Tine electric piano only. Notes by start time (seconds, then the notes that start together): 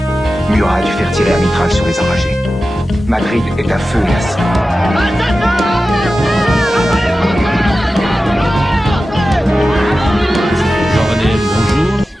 0.08 F3 A#3 D#4 G#4
0.82 F3 A#3 D#4 G#4
1.12 F3 A#3 D#4 A#4
1.71 F3 A#3 D#4 G#4
2.47 F3 G#3 A#3 D#4
3.20 F3 A#3 D#4 G#4
3.51 F3 A#3 D#4 G#4
4.10 F3 A#3 D#4 G#4
4.83 F3 G#3 A#3 D#4
5.59 F3 A#3 D#4 F4
5.89 F3 A#3 D#4 G#4
6.48 F3 A#3 D#4 G#4
7.23 F3 G#3 A#3 D#4
7.95 F3 A#3 D#4 G4
8.25 F3 A#3 D#4 G4
8.85 F3 A#3 D#4 G#4
9.59 F3 G#3 A#3 D#4
10.34 F3 A#3 D#4 G#4
10.66 F3 A#3 D#4 G#4
11.24 F3 A#3 D#4 G#4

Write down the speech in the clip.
Murat a dû faire tirer à mitraille sur les enragés. Madrid est à feu et Jean-René bonjour.